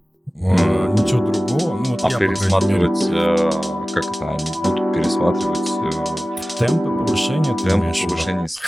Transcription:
0.57 0.94 G3 medium
0.57 0.94 B3 medium
0.57 0.94 D4 medium
0.57 8.42 E4 medium
0.57 0.94 E4 medium
0.57 0.94 F#4 loud
0.57 8.42 D5 medium
0.57 8.46 F#5 medium
0.57 8.42 B5 medium
0.57 closed hi-hat medium
0.97 2.58 G3 medium
0.97 2.58 B3 medium
0.97 2.58 D4 medium
0.97 2.58 E4 medium
0.97 2.59 F#4 medium
0.97 closed hi-hat medium
1.34 closed hi-hat soft
1.48 closed hi-hat medium
1.59 closed hi-hat medium
1.85 closed hi-hat soft
1.99 closed hi-hat medium
2.10 closed hi-hat medium
2.35 closed hi-hat soft
2.43 closed hi-hat medium
2.50 closed hi-hat medium
2.61 2.97 G3 medium
2.61 2.97 B3 medium
2.61 2.97 D4 medium
2.61 2.97 E4 medium
2.61 2.97 G4 medium
2.61 closed hi-hat medium
3.00 4.61 G3 medium
3.00 4.62 B3 medium
3.00 4.62 D4 medium
3.00 4.62 E4 medium
3.00 4.62 G4 medium
3.00 closed hi-hat medium
3.37 closed hi-hat soft
3.51 closed hi-hat soft
3.63 closed hi-hat medium
3.88 closed hi-hat soft
4.02 closed hi-hat soft
4.13 closed hi-hat medium
4.39 closed hi-hat soft
4.46 closed hi-hat medium
4.53 closed hi-hat medium
4.64 5.00 G3 medium
4.64 5.01 B3 medium
4.64 5.01 D4 medium
4.64 5.01 E4 medium
4.64 5.01 F#4 loud
4.64 closed hi-hat medium
5.03 6.65 G3 medium
5.03 6.65 B3 medium
5.03 6.65 D4 medium
5.03 6.65 E4 medium
5.03 6.65 F#4 medium
5.03 closed hi-hat soft
5.41 closed hi-hat soft
5.55 closed hi-hat soft
5.66 closed hi-hat medium
5.92 closed hi-hat soft
6.06 closed hi-hat soft
6.17 closed hi-hat medium
6.42 closed hi-hat soft
6.49 closed hi-hat medium
6.57 closed hi-hat soft
6.67 7.04 G3 medium
6.67 7.04 B3 medium
6.67 7.04 D4 medium
6.67 7.04 E4 medium
6.67 7.04 G4 medium
6.67 closed hi-hat medium
7.07 8.44 G3 medium
7.07 8.44 B3 medium
7.07 8.44 D4 medium
7.07 8.45 E4 medium
7.07 8.45 G4 medium
7.07 closed hi-hat soft
7.44 closed hi-hat soft
7.58 closed hi-hat soft
7.70 closed hi-hat medium
7.95 closed hi-hat soft
8.09 closed hi-hat soft
8.20 closed hi-hat medium

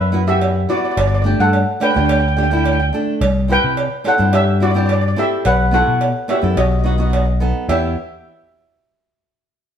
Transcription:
0.00 0.66 F#2 medium
0.00 0.25 B4 medium
0.00 0.27 E5 medium
0.12 0.21 B3 medium
0.12 0.21 E4 medium
0.12 0.22 F#4 medium
0.27 0.52 B3 medium
0.27 0.53 E4 medium
0.27 0.53 F#4 medium
0.27 0.67 G4 medium
0.27 0.71 E5 medium
0.41 cowbell medium
0.69 0.97 B3 medium
0.69 0.97 E4 medium
0.69 0.76 F#4 medium
0.69 0.98 F#4 medium
0.69 0.76 D5 medium
0.77 0.83 D5 medium
0.85 0.90 D5 medium
0.91 0.98 D5 medium
0.97 1.33 G1 loud
0.97 1.06 D5 medium
0.97 cowbell loud
1.07 1.13 D5 medium
1.15 1.21 D5 medium
1.22 1.58 A3 medium
1.22 1.59 D4 medium
1.22 1.29 D5 medium
1.26 1.59 G4 medium
1.40 1.63 G2 medium
1.40 1.79 A4 medium
1.40 1.83 F#5 loud
1.53 cowbell medium
1.80 1.89 A3 medium
1.80 1.89 D4 medium
1.80 1.90 A4 medium
1.80 1.89 B4 medium
1.80 1.89 G5 loud
1.80 cowbell medium
1.91 2.20 A3 medium
1.91 1.96 G5 medium
1.95 2.90 D2 medium
1.95 2.20 D4 medium
1.95 2.21 G4 medium
1.95 2.04 G5 medium
2.05 2.11 G5 medium
2.09 2.19 G5 medium
2.09 cowbell medium
2.20 2.26 G5 medium
2.28 2.34 G5 medium
2.37 2.45 A3 medium
2.37 2.46 D4 medium
2.37 2.46 G4 medium
2.37 2.42 G5 medium
2.43 2.49 G5 medium
2.50 2.76 A3 medium
2.50 2.77 D4 medium
2.50 2.77 E4 medium
2.50 2.56 G5 medium
2.57 2.63 G5 medium
2.64 2.71 G5 medium
2.64 cowbell medium
2.72 2.78 G5 medium
2.80 2.86 G5 medium
2.93 3.21 A3 medium
2.93 3.21 D4 medium
2.93 3.22 A4 medium
3.21 3.57 C2 loud
3.21 cowbell medium
3.48 3.82 C4 medium
3.48 3.83 E4 medium
3.48 3.83 G4 medium
3.48 4.02 B4 medium
3.53 4.08 G5 loud
3.64 3.87 C3 medium
3.77 cowbell medium
4.04 4.13 C4 medium
4.04 4.14 E4 medium
4.04 4.14 G4 medium
4.04 4.32 A4 medium
4.04 4.35 F#5 loud
4.04 cowbell medium
4.18 5.14 G2 medium
4.18 4.44 C4 medium
4.18 4.44 E4 medium
4.18 4.45 G4 medium
4.33 4.59 G4 medium
4.33 4.63 E5 loud
4.33 cowbell medium
4.60 4.69 C4 medium
4.60 4.70 E4 medium
4.60 4.70 F#4 medium
4.60 4.69 F#4 medium
4.60 4.69 D5 medium
4.71 5.00 C4 medium
4.71 4.77 D5 medium
4.75 5.00 E4 medium
4.75 5.01 G4 medium
4.75 4.84 D5 medium
4.86 4.92 D5 medium
4.86 cowbell medium
4.93 4.99 D5 medium
5.01 5.07 D5 medium
5.08 5.14 D5 medium
5.16 5.45 C4 medium
5.16 5.45 E4 medium
5.16 5.44 G4 medium
5.16 5.45 A4 medium
5.16 5.47 E5 medium
5.45 5.81 B1 loud
5.45 5.72 B4 medium
5.45 5.73 F#5 loud
5.45 cowbell medium
5.71 6.06 B3 medium
5.71 6.06 E4 medium
5.71 6.07 F#4 medium
5.71 6.26 A4 medium
5.71 6.31 F#5 medium
5.88 6.11 B2 medium
6.01 cowbell medium
6.28 6.37 B3 medium
6.28 6.37 E4 medium
6.28 6.38 F#4 medium
6.28 6.56 G4 medium
6.28 6.58 E5 medium
6.28 cowbell medium
6.42 6.55 F#2 medium
6.42 6.56 B3 medium
6.42 6.57 E4 medium
6.42 6.57 A4 medium
6.57 7.51 B1 loud
6.57 6.64 F#4 medium
6.57 6.63 D#5 medium
6.57 cowbell loud
6.64 6.70 D#5 medium
6.71 6.78 D#5 medium
6.79 6.86 D#5 soft
6.84 6.93 B3 medium
6.84 6.93 D#4 medium
6.84 6.94 F#4 medium
6.84 6.94 D#5 medium
6.95 7.24 B3 medium
6.95 7.24 D#4 medium
6.95 7.00 D#5 soft
7.00 7.24 F#4 medium
7.00 7.08 D#5 medium
7.10 7.16 D#5 soft
7.10 cowbell medium
7.17 7.24 D#5 medium
7.25 7.32 D#5 medium
7.40 7.68 B3 medium
7.40 7.69 D#4 medium
7.40 7.69 A4 medium
7.69 7.95 E2 medium
7.69 7.95 B3 medium
7.69 7.95 E4 medium
7.69 7.95 G4 medium
7.69 7.95 E5 medium
7.69 cowbell medium

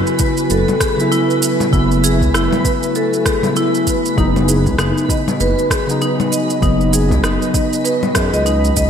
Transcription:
0.00 0.16 C#3 medium
0.00 0.16 F#3 medium
0.00 4.16 F#3 medium
0.00 4.18 A3 medium
0.00 0.17 B3 medium
0.00 0.18 E4 loud
0.00 8.89 F#4 medium
0.00 8.89 B4 medium
0.00 8.89 G#5 medium
0.07 shaker soft
0.15 0.42 C#3 medium
0.15 4.19 E5 medium
0.15 shaker medium
0.20 0.42 F#3 medium
0.20 0.43 B3 medium
0.20 0.43 E4 medium
0.20 0.37 B4 medium
0.20 kick loud
0.37 shaker soft
0.50 0.64 F#1 medium
0.50 0.80 A4 medium
0.50 shaker soft
0.68 low conga medium
0.68 shaker soft
0.81 0.98 G#4 medium
0.81 kick medium
0.81 cross-stick medium
0.81 shaker medium
0.97 1.69 C#3 medium
0.97 1.69 F#3 medium
0.97 1.70 B3 medium
0.97 shaker soft
1.01 1.71 E4 medium
1.12 1.22 E4 medium
1.12 shaker soft
1.30 shaker soft
1.42 1.60 B4 medium
1.42 shaker medium
1.60 low conga medium
1.60 shaker soft
1.71 2.23 F#1 loud
1.71 2.61 C#3 loud
1.71 2.61 F#3 medium
1.71 2.62 B3 medium
1.71 2.02 E4 loud
1.71 kick loud
1.71 shaker soft
1.75 2.63 E4 loud
1.91 shaker soft
2.04 2.21 G#4 medium
2.04 shaker medium
2.21 2.31 C#2 loud
2.21 kick medium
2.21 shaker soft
2.34 2.48 F#1 loud
2.34 2.44 E4 medium
2.34 cross-stick medium
2.34 shaker soft
2.53 low conga medium
2.53 shaker soft
2.64 2.87 C#3 medium
2.64 2.87 F#3 medium
2.64 2.88 B3 medium
2.64 2.88 E4 medium
2.64 2.82 B4 medium
2.64 kick medium
2.64 shaker medium
2.83 shaker soft
2.95 3.25 A4 medium
2.95 shaker soft
3.13 shaker soft
3.26 3.43 G#4 medium
3.26 kick medium
3.26 cross-stick medium
3.26 shaker medium
3.42 4.14 C#3 medium
3.42 4.14 F#3 medium
3.42 4.15 B3 medium
3.42 low conga medium
3.42 shaker soft
3.46 4.16 E4 medium
3.56 3.67 E4 medium
3.56 shaker soft
3.75 shaker soft
3.87 4.04 B4 medium
3.87 kick medium
3.87 shaker medium
4.06 shaker soft
4.16 4.68 F#1 loud
4.16 5.06 C#3 medium
4.16 5.06 F#3 medium
4.16 8.89 F#3 medium
4.16 5.07 B3 medium
4.16 4.47 D#4 medium
4.16 kick loud
4.16 shaker soft
4.20 5.08 D#4 loud
4.36 low conga medium
4.36 shaker soft
4.48 4.66 G#4 loud
4.48 shaker medium
4.66 4.76 C#2 medium
4.66 kick medium
4.66 shaker soft
4.78 4.92 F#1 loud
4.78 4.90 D#4 loud
4.78 cross-stick medium
4.78 shaker soft
4.98 shaker soft
5.05 5.32 C#3 medium
5.05 5.32 F#3 medium
5.05 8.89 D#5 medium
5.09 5.32 B3 medium
5.09 5.32 D#4 medium
5.09 5.27 D#5 medium
5.09 kick medium
5.09 shaker medium
5.28 low conga medium
5.28 shaker soft
5.40 5.54 F#1 medium
5.40 5.70 B4 loud
5.40 shaker soft
5.59 shaker soft
5.71 5.88 G#4 loud
5.71 kick medium
5.71 cross-stick medium
5.71 shaker medium
5.87 6.59 C#3 medium
5.87 6.59 F#3 medium
5.87 6.60 B3 medium
5.87 6.61 D#4 loud
5.87 shaker soft
6.02 6.12 D#4 medium
6.02 shaker soft
6.20 low conga medium
6.20 shaker soft
6.32 6.49 D#5 medium
6.32 shaker medium
6.50 shaker soft
6.60 7.13 F#1 loud
6.60 7.50 C#3 loud
6.60 7.51 F#3 medium
6.60 7.51 B3 medium
6.60 6.92 D#4 loud
6.60 7.52 D#4 loud
6.60 kick loud
6.60 shaker soft
6.81 shaker soft
6.93 7.10 G#4 loud
6.93 shaker medium
7.11 7.20 C#2 medium
7.11 kick medium
7.11 low conga medium
7.11 shaker soft
7.24 7.37 F#1 loud
7.24 7.34 D#4 medium
7.24 cross-stick medium
7.24 shaker soft
7.42 shaker soft
7.53 7.76 C#3 medium
7.53 7.77 F#3 medium
7.53 7.77 B3 medium
7.53 7.77 D#4 medium
7.53 7.71 D#5 medium
7.53 kick loud
7.53 shaker medium
7.73 shaker soft
7.85 8.01 B4 loud
7.85 shaker soft
8.03 low conga medium
8.03 shaker soft
8.15 8.29 F#2 loud
8.15 8.33 G#4 medium
8.15 kick medium
8.15 cross-stick medium
8.15 shaker medium
8.33 8.71 C#2 medium
8.33 8.45 D#5 loud
8.33 shaker soft
8.46 8.62 D#4 medium
8.46 shaker soft
8.64 shaker soft
8.75 8.89 C#2 medium
8.75 8.89 C#3 medium
8.75 8.89 F#3 medium
8.75 8.89 B3 medium
8.75 8.89 D#4 medium
8.75 8.89 D#5 medium
8.75 kick medium
8.75 shaker medium

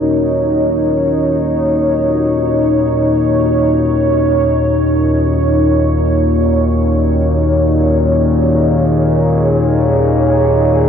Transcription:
0.00 10.88 D#2 medium
0.00 10.88 A#2 medium
0.00 10.88 D#4 medium
0.00 8.34 F#4 medium
0.00 10.88 A#4 medium
0.00 10.51 C#5 medium
7.37 10.88 G#4 medium

